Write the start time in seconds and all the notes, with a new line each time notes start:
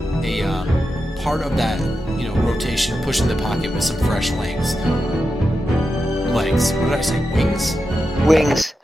Already playing: E1 E3 G3 B3 D4 E4 G4 B4 E6, sub drop
0.12 E1 E2 E3 G3 D4, taiko mid
0.40 E1 E2 E3 G3 B3, taiko mid
0.68 E1 E2 F#3 A3 C#4 F#4 A4 C#5 A6, taiko
0.96 E2
1.24 E1 E2 F#3 E4 F#6
1.51 E1 E2 F#3 C#4 F#6, taiko
1.79 E1 E2 E3 F#3 F#4, taiko mid
2.07 E1 E2 E3 F#3 E4 E6, taiko mid
2.35 E1 E2 F#3 A3 D4 D5 A6, taiko
2.63 E2
2.90 E1 E2 F#3 D4
3.18 E1 E2 F#3 A3 F#6, taiko
3.46 E1 E2 E3 F#3 F#4, taiko mid
3.74 E1 E2 E3 F#3 D4, taiko mid
4.01 E1 E2 F#3 A3 B3 F#4 A4 B6, taiko
4.29 E2, taiko rim
4.57 E1 E2 B3 D4 A6
4.85 E1 E2 B3 F#6, taiko mid
5.13 E1 E2 E3 B3 F#4, taiko mid
5.40 E1 E2 E3 B3 D4, taiko low
5.68 E1 E2 E3 G3 B3 D4 G4 B4 D5 G6, taiko
5.97 E2
6.24 E1 E2 B3 D4
6.51 E1 E2 B3 B6, taiko
6.80 E1 E2 E3 B3 E4, taiko mid
7.07 E1 E2 E3 B3 D4, taiko mid
7.34 E1 E2 F#3 A3 C#4 F#4 A4 C#5 C#7, taiko
7.63 E2
7.90 E1 E2 A3 E4 F#6
8.18 E1 E2 A3 C#4 F#6, taiko
8.45 E1 E2 E3 A3 F#4, taiko mid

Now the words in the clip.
a um, part of that you know rotation, pushing the pocket with some fresh legs. Legs. What did I say? Wings. Wings.